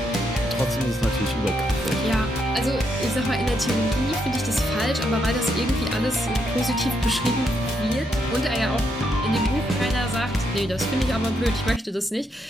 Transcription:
Already playing: overdriven electric guitar A#2 F3 A#3, lead electric guitar D5
0.13 picked electric bass A#1, overdriven electric guitar A#2 F3 A#3, lead electric guitar F5, snare, ride
0.35 picked electric bass A#1, overdriven electric guitar A#2 F3 A#3, lead electric guitar D5, kick, ride
0.58 picked electric bass A#1, overdriven electric guitar A#2 F3 A#3, ride
0.80 picked electric bass A#1, overdriven electric guitar A#2 F3 A#3, lead electric guitar C5, ride
1.03 picked electric bass C2, overdriven electric guitar C3 G3 C4, kick, ride
1.24 picked electric bass C2, overdriven electric guitar C3 G3 C4, ride
1.46 picked electric bass C2, overdriven electric guitar C3 G3 C4, lead electric guitar G5, ride
1.69 overdriven electric guitar C3 G3 C4, lead electric guitar C5, kick, ride
1.91 picked electric bass C2, overdriven electric guitar C3 G3 C4, lead electric guitar D5, snare, ride
2.12 picked electric bass C2, overdriven electric guitar C3 G3 C4, lead electric guitar C5, kick, ride
2.36 picked electric bass C2, overdriven electric guitar C3 G3 C4, lead electric guitar G5, ride
2.57 picked electric bass C2, overdriven electric guitar C3 G3 C4, ride
2.62 lead electric guitar C5
2.80 picked electric bass G1, overdriven electric guitar G2 D3 G3, lead electric guitar D5, kick, crash
3.02 picked electric bass G1, overdriven electric guitar G2 D3 G3, lead electric guitar C5, ride
3.25 picked electric bass G1, overdriven electric guitar G2 D3 G3, lead electric guitar G5, ride
3.47 overdriven electric guitar G2 D3 G3, lead electric guitar C5, kick, ride
3.68 picked electric bass G1, overdriven electric guitar G2 D3 G3, lead electric guitar D5, snare, ride
3.92 picked electric bass G1, overdriven electric guitar G2 D3 G3, lead electric guitar C5, kick, ride
4.13 picked electric bass G1, overdriven electric guitar G2 D3 G3, lead electric guitar G5, ride
4.35 picked electric bass G1, overdriven electric guitar G2 D3, lead electric guitar C5, ride
4.39 overdriven electric guitar G3
4.57 picked electric bass D#2, overdriven electric guitar D#3 A#3 D#4, lead electric guitar D5, kick, ride
4.80 picked electric bass D#2, overdriven electric guitar D#3 A#3 D#4, lead electric guitar C5, ride
5.01 picked electric bass D#2, overdriven electric guitar D#3 A#3 D#4, lead electric guitar A#4, ride
5.23 overdriven electric guitar D#3 A#3 D#4, kick, ride
5.47 picked electric bass D#2, overdriven electric guitar D#3 A#3 D#4, snare, ride
5.67 picked electric bass D#2, overdriven electric guitar D#3 A#3 D#4, kick, ride
5.90 picked electric bass A1, overdriven electric guitar D#3 A#3 D#4, lead electric guitar C5, ride
6.12 picked electric bass A#1, overdriven electric guitar A#2 F3 A#3, ride
6.16 overdriven electric guitar A#3, lead electric guitar F5
6.28 lead electric guitar G5
6.35 picked electric bass A#1, overdriven electric guitar A#2 F3 A#3, lead electric guitar F5, kick, ride
6.47 lead electric guitar D5
6.56 picked electric bass A#1, overdriven electric guitar A#2 F3 A#3, ride
6.61 lead electric guitar G5
6.70 lead electric guitar A#5, snare
6.79 picked electric bass A#1, overdriven electric guitar A#2 F3 A#3, lead electric guitar G5, ride
6.91 lead electric guitar F5
7.01 overdriven electric guitar A#2 F3 A#3, lead electric guitar A#5, kick, ride
7.06 overdriven electric guitar A#2 F3
7.12 lead electric guitar C6
7.24 picked electric bass A#1, overdriven electric guitar A#2 F3 A#3, lead electric guitar A#5, snare, ride
7.36 lead electric guitar G5
7.45 picked electric bass A#1, overdriven electric guitar A#2 F3 A#3, lead electric guitar D5, kick, ride
7.67 picked electric bass A#1, overdriven electric guitar A#2 F3 A#3, ride
7.89 picked electric bass D2, overdriven electric guitar A#2 F3 A#3, ride
8.09 picked electric bass C2, overdriven electric guitar C3 G3 C4, kick, ride
8.13 overdriven electric guitar C3 G3 C4
8.33 picked electric bass C2, overdriven electric guitar C3 G3 C4, ride
8.55 picked electric bass C2, overdriven electric guitar C3 G3 C4, ride
8.78 overdriven electric guitar C3 G3 C4, kick, ride
9.00 picked electric bass G1, overdriven electric guitar G2 D3 G3, lead electric guitar D6, high tom
9.12 lead electric guitar C6, kick
9.23 picked electric bass G1, overdriven electric guitar G2 D3 G3, lead electric guitar G5
9.35 lead electric guitar A#5, snare
9.45 picked electric bass G1, overdriven electric guitar G2 D3 G3, lead electric guitar G5, kick
9.57 lead electric guitar D5
9.68 picked electric bass G1, overdriven electric guitar G2 D3 G3, lead electric guitar D5, snare
9.81 snare
9.90 picked electric bass G1, overdriven electric guitar G2 D3 G3, kick, ride
10.13 ride
10.26 snare
10.33 picked electric bass A#1, overdriven electric guitar A#2 F3 A#3, kick, ride
10.56 picked electric bass G1, overdriven electric guitar G2 D3, ride
10.78 picked electric bass G1, overdriven electric guitar G2 D3 G3, snare, ride
11.01 picked electric bass F1, overdriven electric guitar F2 C3 F3, kick, ride
11.24 ride
11.45 picked electric bass G1, overdriven electric guitar G2 D3 G3, kick, ride
11.68 picked electric bass D2, overdriven electric guitar D3 A3 D4, kick, ride

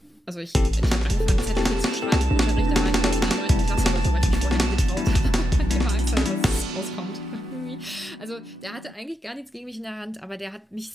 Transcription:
0.55 808-style bass A1, tine electric piano C4 E4 G4 A4, synth texture A5, kick, closed hi-hat
0.65 closed hi-hat
0.73 closed hi-hat
0.83 808-style bass A1, snare
0.91 snare, closed hi-hat
1.01 snare
1.10 808-style bass E1, closed hi-hat
1.20 kalimba A4
1.28 kick, closed hi-hat
1.38 snare
1.47 closed hi-hat
1.56 tine electric piano C4 E4 G4 A4, kalimba G4, snare
1.65 snare, closed hi-hat
1.75 snare
1.84 snare
1.94 closed hi-hat
2.02 tine electric piano C4 E4 G4 A4
2.12 808-style bass C2, snare
2.21 closed hi-hat
2.30 808-style bass A1, kalimba D4
2.39 snare
2.49 closed hi-hat
2.57 808-style bass E1
2.67 kalimba D4
2.76 tine electric piano C4 E4 G4 A4, kalimba D4, snare, closed hi-hat
2.86 snare
2.94 snare, closed hi-hat
3.04 tine electric piano C4 E4 G4 A4, snare, closed hi-hat
3.13 closed hi-hat
3.22 snare
3.31 snare, closed hi-hat
3.49 808-style bass E1, tine electric piano G3 B3 D4 E4, kick, closed hi-hat
3.59 closed hi-hat
3.68 closed hi-hat
3.77 808-style bass E1, snare
3.86 snare, closed hi-hat
3.96 snare
4.05 808-style bass B1, closed hi-hat
4.23 kick, closed hi-hat
4.33 snare
4.41 closed hi-hat
4.51 tine electric piano G3 B3 D4 E4, snare
4.60 snare, closed hi-hat
4.70 snare
4.78 kick, closed hi-hat
4.88 closed hi-hat
4.97 tine electric piano G3 B3 D4 E4, closed hi-hat
5.07 808-style bass G1, snare
5.15 kick, closed hi-hat
5.25 808-style bass E1
5.34 snare, closed hi-hat
5.52 808-style bass B1, kick, closed hi-hat
5.70 tine electric piano G3 B3 D4 E4, closed hi-hat
5.80 snare
5.89 closed hi-hat
5.99 closed hi-hat
6.07 closed hi-hat
6.17 snare
6.26 tine electric piano G3 B3 D4 E4, closed hi-hat
6.44 808-style bass A1, tine electric piano C4 E4 G4 A4, kick, snare, crash

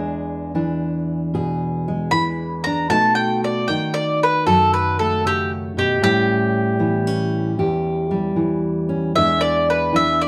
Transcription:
Already playing: steel-string acoustic guitar E2 G#3 D4 G#4, mandolin G#5
0.55 steel-string acoustic guitar E3 D4
1.34 steel-string acoustic guitar B2 G#4
1.88 steel-string acoustic guitar G#3
2.11 steel-string acoustic guitar E3, mandolin B5
2.64 steel-string acoustic guitar D4, mandolin A#5
2.90 steel-string acoustic guitar B2 A3 D#4 F#4, mandolin A5
3.15 mandolin G5
3.44 mandolin D5
3.68 steel-string acoustic guitar D#3 D#4, mandolin G5
3.94 mandolin D5
4.23 mandolin B4
4.46 steel-string acoustic guitar F#2 F#4, mandolin A4
4.74 mandolin B4
4.99 steel-string acoustic guitar A3, mandolin A4
5.25 steel-string acoustic guitar C#3, mandolin G4
5.77 steel-string acoustic guitar B2, mandolin G4
6.02 steel-string acoustic guitar A2 G3 C#4, mandolin G4
6.79 steel-string acoustic guitar E3 B3
7.07 steel-string acoustic guitar C#4
7.58 steel-string acoustic guitar E2 G4
8.11 steel-string acoustic guitar G3
8.36 steel-string acoustic guitar E3
8.89 steel-string acoustic guitar C#4
9.16 steel-string acoustic guitar E2 G#3 D4 G#4, mandolin E5
9.41 mandolin D5
9.70 mandolin B4
9.93 steel-string acoustic guitar E3 D4, mandolin E5
10.21 mandolin D5

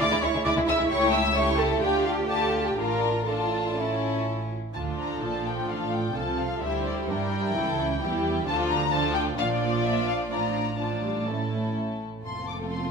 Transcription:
0.00 double bass section D2, violin section G#3 E4 D6, cello section E4, viola section D5
0.11 double bass section D2, violin section G#3 E4
0.22 double bass section D2, violin section G#3 E4 C#6, viola section C#5
0.34 double bass section D2, violin section G#3 E4
0.44 double bass section D2, violin section G#3 E4 D6, viola section D5
0.56 double bass section D2, violin section G#3 E4
0.67 double bass section D2, violin section G#3 E4 E6, viola section E5
0.78 double bass section D2, violin section G#3 E4
0.89 double bass section C#2, violin section A3 G4 C#6, viola section C#5
1.12 viola section E5, violin section E6
1.35 violin section A3 G4 C#6, viola section C#5
1.58 viola section A4, violin section A5
1.81 double bass section D2, violin section D4 F4 G5, viola section G4, cello section G4
2.05 viola section F4, violin section F5
2.29 violin section D4 F4 A5, viola section A4
2.66 viola section G4, violin section G5
2.78 double bass section A1, violin section D4 F4 A#5, cello section F4, viola section A#4
3.27 violin section D4 F4 A5, viola section A4
3.77 violin section C#4 E4
4.74 double bass section D2, cello section D3, viola section F3 D4, violin section F4 A4 A5
4.99 violin section A#5
5.22 double bass section A#1, cello section A#2, violin section D4 A5, viola section F4
5.45 violin section G5
5.68 double bass section A1, cello section A2, violin section A4 F5
5.93 violin section G5
6.15 double bass section C2, cello section C3, viola section F3 F4, violin section A4 A5
6.39 violin section F5
6.61 double bass section D2, cello section D3, viola section G3 E4, violin section G4 C5 E5
6.86 violin section D5
7.10 double bass section G2, cello section G3, viola section D4, violin section E4 A#4 G5
7.33 violin section E4
7.56 double bass section C#2, cello section C#3, viola section E3 E4, violin section A4
7.79 violin section A4
8.03 double bass section E2, cello section E3, viola section G3 E4, violin section G4
8.47 double bass section D2, cello section D3, viola section F3 D4, violin section F4 A4 A5
8.70 violin section A#5
8.92 viola section F3 D4, violin section F4 A4 A5
9.15 violin section G5
9.38 double bass section A#1, cello section A#2, viola section F3 D4, violin section F4 D5 F5
9.61 violin section D5
9.84 violin section E5
10.08 violin section F5
10.31 double bass section A1, cello section A2, viola section F3 D4, violin section F4 D5 A#5
10.79 viola section F3 D4, violin section F4 D5 A5
11.04 viola section G3
11.28 viola section A3 C#4, violin section E4 A4
12.24 double bass section F1, cello section F2, viola section A3 C4, violin section F4 A4 C6
12.48 violin section D6
12.71 violin section C6

